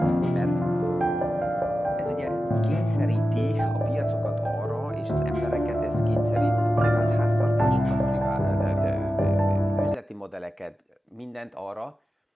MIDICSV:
0, 0, Header, 1, 2, 480
1, 0, Start_track
1, 0, Key_signature, -1, "minor"
1, 0, Tempo, 801068
1, 19, Time_signature, 6, 3, 24, 8
1, 980, Tempo, 870827
1, 2900, Tempo, 840336
1, 3860, Tempo, 797872
1, 5751, End_track
2, 0, Start_track
2, 0, Title_t, "Grand piano"
2, 0, Program_c, 0, 0
2, 0, Control_c, 0, 64, 127
2, 10, Note_on_c, 0, 41, 58
2, 28, Control_c, 0, 64, 0
2, 123, Control_c, 0, 64, 127
2, 128, Note_on_c, 0, 48, 40
2, 248, Note_on_c, 0, 62, 41
2, 318, Note_off_c, 0, 48, 0
2, 368, Note_on_c, 0, 65, 39
2, 439, Note_off_c, 0, 62, 0
2, 493, Note_on_c, 0, 69, 37
2, 561, Note_off_c, 0, 65, 0
2, 604, Note_on_c, 0, 79, 50
2, 685, Note_off_c, 0, 69, 0
2, 727, Note_on_c, 0, 74, 43
2, 802, Note_off_c, 0, 79, 0
2, 848, Note_on_c, 0, 77, 41
2, 927, Note_off_c, 0, 74, 0
2, 969, Note_on_c, 0, 74, 38
2, 1046, Note_off_c, 0, 77, 0
2, 1097, Note_on_c, 0, 79, 36
2, 1163, Note_off_c, 0, 74, 0
2, 1212, Note_on_c, 0, 69, 36
2, 1289, Note_off_c, 0, 79, 0
2, 1329, Note_on_c, 0, 65, 31
2, 1410, Note_off_c, 0, 69, 0
2, 1435, Note_off_c, 0, 41, 0
2, 1457, Note_off_c, 0, 65, 0
2, 1458, Note_on_c, 0, 45, 40
2, 1473, Control_c, 0, 64, 0
2, 1563, Control_c, 0, 64, 127
2, 1576, Note_on_c, 0, 52, 30
2, 1697, Note_on_c, 0, 62, 31
2, 1776, Note_off_c, 0, 52, 0
2, 1816, Note_on_c, 0, 64, 32
2, 1895, Note_off_c, 0, 62, 0
2, 1939, Note_on_c, 0, 69, 32
2, 2013, Note_off_c, 0, 64, 0
2, 2057, Note_on_c, 0, 79, 43
2, 2133, Note_off_c, 0, 69, 0
2, 2178, Note_on_c, 0, 74, 35
2, 2250, Note_off_c, 0, 79, 0
2, 2295, Note_on_c, 0, 76, 36
2, 2370, Note_off_c, 0, 74, 0
2, 2420, Note_on_c, 0, 74, 31
2, 2488, Note_off_c, 0, 76, 0
2, 2531, Note_on_c, 0, 79, 33
2, 2612, Note_off_c, 0, 74, 0
2, 2642, Note_on_c, 0, 69, 30
2, 2729, Note_off_c, 0, 79, 0
2, 2773, Note_on_c, 0, 64, 29
2, 2842, Note_off_c, 0, 69, 0
2, 2874, Note_off_c, 0, 45, 0
2, 2887, Note_on_c, 0, 76, 39
2, 2888, Note_on_c, 0, 38, 42
2, 2894, Note_off_c, 0, 64, 0
2, 2907, Control_c, 0, 64, 0
2, 3007, Note_on_c, 0, 65, 36
2, 3016, Control_c, 0, 64, 127
2, 3084, Note_off_c, 0, 76, 0
2, 3133, Note_on_c, 0, 74, 37
2, 3134, Note_on_c, 0, 62, 34
2, 3205, Note_off_c, 0, 65, 0
2, 3256, Note_on_c, 0, 76, 38
2, 3328, Note_off_c, 0, 74, 0
2, 3370, Note_on_c, 0, 45, 31
2, 3370, Note_on_c, 0, 65, 33
2, 3450, Note_off_c, 0, 76, 0
2, 3497, Note_on_c, 0, 74, 34
2, 3522, Note_off_c, 0, 62, 0
2, 3567, Note_off_c, 0, 65, 0
2, 3607, Note_on_c, 0, 62, 35
2, 3609, Note_on_c, 0, 77, 53
2, 3690, Note_off_c, 0, 74, 0
2, 3734, Note_on_c, 0, 65, 38
2, 3758, Note_off_c, 0, 45, 0
2, 3805, Note_off_c, 0, 77, 0
2, 3845, Note_on_c, 0, 86, 30
2, 3847, Note_on_c, 0, 45, 34
2, 3849, Note_on_c, 0, 74, 37
2, 3868, Note_on_c, 0, 89, 30
2, 3884, Note_on_c, 0, 93, 30
2, 3929, Note_off_c, 0, 65, 0
2, 3971, Note_on_c, 0, 76, 36
2, 3999, Note_off_c, 0, 62, 0
2, 4051, Note_off_c, 0, 74, 0
2, 4093, Note_on_c, 0, 65, 35
2, 4174, Note_off_c, 0, 76, 0
2, 4222, Note_on_c, 0, 74, 34
2, 4248, Note_off_c, 0, 45, 0
2, 4296, Note_off_c, 0, 65, 0
2, 4321, Note_off_c, 0, 86, 0
2, 4322, Note_off_c, 0, 38, 0
2, 4332, Note_off_c, 0, 89, 0
2, 4340, Note_on_c, 0, 36, 46
2, 4340, Note_on_c, 0, 81, 49
2, 4341, Note_off_c, 0, 93, 0
2, 4348, Note_off_c, 0, 74, 0
2, 4362, Control_c, 0, 64, 0
2, 4457, Note_on_c, 0, 64, 34
2, 4479, Control_c, 0, 64, 127
2, 4538, Note_off_c, 0, 81, 0
2, 4583, Note_on_c, 0, 74, 35
2, 4655, Note_off_c, 0, 64, 0
2, 4710, Note_on_c, 0, 81, 33
2, 4776, Note_off_c, 0, 74, 0
2, 4815, Note_on_c, 0, 43, 31
2, 4819, Note_on_c, 0, 64, 34
2, 4898, Note_off_c, 0, 81, 0
2, 4945, Note_on_c, 0, 74, 35
2, 5011, Note_off_c, 0, 64, 0
2, 5049, Note_on_c, 0, 76, 37
2, 5133, Note_off_c, 0, 74, 0
2, 5170, Note_on_c, 0, 64, 34
2, 5199, Note_off_c, 0, 43, 0
2, 5245, Note_off_c, 0, 76, 0
2, 5296, Note_on_c, 0, 74, 39
2, 5299, Note_on_c, 0, 43, 34
2, 5366, Note_off_c, 0, 64, 0
2, 5418, Note_on_c, 0, 81, 37
2, 5489, Note_off_c, 0, 74, 0
2, 5533, Note_on_c, 0, 64, 36
2, 5610, Note_off_c, 0, 81, 0
2, 5657, Note_on_c, 0, 74, 36
2, 5682, Note_off_c, 0, 43, 0
2, 5727, Note_off_c, 0, 64, 0
2, 5748, Note_off_c, 0, 36, 0
2, 5751, Note_off_c, 0, 74, 0
2, 5751, End_track
0, 0, End_of_file